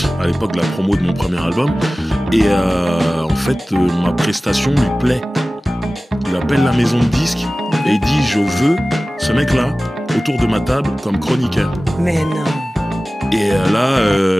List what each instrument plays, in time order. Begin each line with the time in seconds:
0.03 slap bass F1, clean electric guitar F3 D#4 A4 D5, tonewheel organ A3 D4 D#4 G4, kick, closed hi-hat
0.33 muted clean electric guitar stroke, closed hi-hat
0.50 clean electric guitar G#3, muted clean electric guitar stroke
0.63 clean electric guitar A3, muted clean electric guitar stroke, snare, clap, closed hi-hat
0.80 muted clean electric guitar stroke
0.92 slap bass F1, clean electric guitar D#4 A4 D5, muted clean electric guitar stroke, kick, closed hi-hat
1.08 clean electric guitar A3 D#4 A4 D5
1.22 muted clean electric guitar stroke, kick, closed hi-hat
1.38 slap bass A1, clean electric guitar C4, muted clean electric guitar stroke, closed hi-hat
1.50 tonewheel organ A3 D4 D#4 A4, muted clean electric guitar stroke, closed hi-hat
1.68 slap bass C2, clean electric guitar A3 D#4 A4 D5
1.81 clean electric guitar F3, muted clean electric guitar stroke, snare, clap, closed hi-hat
1.98 slap bass D#2, muted clean electric guitar stroke
2.10 slap bass C2, tonewheel organ A3 D4 D#4 G4, clean electric guitar D#4 A4 D5, muted clean electric guitar stroke, kick, closed hi-hat
2.26 slap bass B1, clean electric guitar F3, muted clean electric guitar stroke
2.39 slap bass A#1, tonewheel organ G#3 C4 D4 G4, clean electric guitar A#3 G#4 D5 G5, kick, closed hi-hat
2.70 muted clean electric guitar stroke, closed hi-hat
2.85 clean electric guitar G#3, muted clean electric guitar stroke
3.00 clean electric guitar A#3, muted clean electric guitar stroke, snare, clap, closed hi-hat
3.15 muted clean electric guitar stroke
3.28 slap bass C2, clean electric guitar G#4 D5 G5, muted clean electric guitar stroke, kick, closed hi-hat
3.44 clean electric guitar A#3 G#4 D5 G5, closed hi-hat
3.58 muted clean electric guitar stroke, closed hi-hat
3.73 slap bass D2, clean electric guitar C4 G#4 D5 G5
3.87 tonewheel organ G#3 C4 D4 G4, muted clean electric guitar stroke, closed hi-hat
4.03 slap bass A#1, clean electric guitar A#3, muted clean electric guitar stroke
4.18 clean electric guitar G#3, muted clean electric guitar stroke, snare, clap, closed hi-hat
4.33 muted clean electric guitar stroke
4.46 slap bass C2, tonewheel organ G#3 C4 D4 G#4, clean electric guitar G#4 D5 G5, closed hi-hat
4.63 slap bass B1, clean electric guitar C4, muted clean electric guitar stroke
4.76 slap bass A#1, tonewheel organ G#3 C4 D4 G#4, clean electric guitar A#3 G#4 D5 G5, kick, closed hi-hat
5.06 muted clean electric guitar stroke, closed hi-hat
5.23 clean electric guitar G#3, muted clean electric guitar stroke
5.36 clean electric guitar C4, muted clean electric guitar stroke, snare, clap, closed hi-hat
5.51 muted clean electric guitar stroke
5.65 slap bass A#1, clean electric guitar G#4 D5 G5, muted clean electric guitar stroke, kick, closed hi-hat
5.82 clean electric guitar G#3 G#4 D5 G5, closed hi-hat
5.96 muted clean electric guitar stroke, closed hi-hat
6.11 slap bass C2, clean electric guitar G#3, muted clean electric guitar stroke
6.24 tonewheel organ G#3 C4 D4 A#4, clean electric guitar G#4 D5 G5, muted clean electric guitar stroke, closed hi-hat
6.40 slap bass D2, clean electric guitar A#3, muted clean electric guitar stroke
6.53 slap bass F2, clean electric guitar G#3 G4 C#5 F#5, snare
6.65 clean electric guitar G#4 D5 G5
6.70 slap bass A#1, snare
6.83 tonewheel organ G#3 C4 D4 G4, muted clean electric guitar stroke, snare
6.98 slap bass C2, clean electric guitar F3, muted clean electric guitar stroke, snare
7.12 slap bass A#1, tonewheel organ G#3 C4 D4 F4, clean electric guitar A#3, kick, closed hi-hat
7.42 clean electric guitar D4 G#4 D5, flute A#5, muted clean electric guitar stroke, closed hi-hat
7.59 clean electric guitar G#3
7.72 clean electric guitar A#3, flute G#5, snare, clap, closed hi-hat
7.88 muted clean electric guitar stroke
8.01 slap bass D2, tonewheel organ G#3 C4 D4 G4, clean electric guitar D4 G#4 D5, flute G#5, muted clean electric guitar stroke, kick, closed hi-hat
8.18 clean electric guitar A#3 D4 G#4 C5
8.31 flute F5, muted clean electric guitar stroke, closed hi-hat
8.47 slap bass F2, clean electric guitar C4 D4 G#4 C5
8.62 muted clean electric guitar stroke, closed hi-hat
8.78 slap bass C2, clean electric guitar A#3
8.91 clean electric guitar G#3, muted clean electric guitar stroke, snare, clap, closed hi-hat
9.06 tonewheel organ G#3 C4 D4 G#4, muted clean electric guitar stroke
9.18 clean electric guitar D4 G#4, flute D5, closed hi-hat
9.22 slap bass D2, clean electric guitar C5
9.36 slap bass B1, clean electric guitar C4, muted clean electric guitar stroke
9.49 slap bass A#1, tonewheel organ G#3 C4 D4 F4, clean electric guitar A#3, kick, closed hi-hat
9.79 clean electric guitar D4 G#4 D5, flute C5, muted clean electric guitar stroke, closed hi-hat
9.97 clean electric guitar G#3
10.08 clean electric guitar A#3, flute F5, muted clean electric guitar stroke, snare, clap, closed hi-hat
10.25 muted clean electric guitar stroke
10.38 slap bass A#1, tonewheel organ G#3 C4 D4 F4, clean electric guitar D4 G#4 D5, muted clean electric guitar stroke, kick, closed hi-hat
10.54 clean electric guitar A#3 D4 G#4 C5, closed hi-hat
10.67 muted clean electric guitar stroke, kick, closed hi-hat
10.83 slap bass C2, clean electric guitar C4 D4 G#4 C5, closed hi-hat
10.97 muted clean electric guitar stroke, closed hi-hat
11.14 slap bass D2, clean electric guitar A#3
11.27 clean electric guitar F3, muted clean electric guitar stroke, snare, clap, closed hi-hat
11.42 slap bass F2, tonewheel organ G#3 C4 D4 F4, muted clean electric guitar stroke
11.56 slap bass G1, clean electric guitar D4 G#4 C5, muted clean electric guitar stroke, kick, closed hi-hat
11.72 slap bass F#1, clean electric guitar F3, muted clean electric guitar stroke
11.86 slap bass F1, clean electric guitar F3, tonewheel organ G3 A3 C4 D#4, kick, closed hi-hat
12.16 clean electric guitar D#4 G4 C5, flute C6, muted clean electric guitar stroke, closed hi-hat
12.32 clean electric guitar G#3
12.46 clean electric guitar A3, flute A5, snare, clap, closed hi-hat
12.62 muted clean electric guitar stroke
12.75 slap bass A1, tonewheel organ G3 A3 C4 D4, clean electric guitar D#4 G4 C5, flute A5, muted clean electric guitar stroke, kick, closed hi-hat
12.91 clean electric guitar A3 D#4 G4 A4, closed hi-hat
13.05 flute G#5, muted clean electric guitar stroke, closed hi-hat
13.21 slap bass C2, clean electric guitar C4 D#4 G4 A4, closed hi-hat
13.35 muted clean electric guitar stroke, closed hi-hat
13.51 slap bass G#1, clean electric guitar A3, muted clean electric guitar stroke
13.65 clean electric guitar F3, muted clean electric guitar stroke, snare, clap, closed hi-hat
13.79 tonewheel organ G3 A3 C4 D#4, muted clean electric guitar stroke
13.94 slap bass A1, clean electric guitar D#4 G4 A4, flute F5, closed hi-hat
14.09 slap bass F#1, clean electric guitar A3, muted clean electric guitar stroke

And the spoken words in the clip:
à l'époque de la promo de mon premier album. Et euh, en fait, euh, ma prestation lui plaît. Il appelle la maison de disques Mhm. et il dit Je veux ce mec-là autour de ma table comme chroniqueur. Mais non. Et euh, là, euh,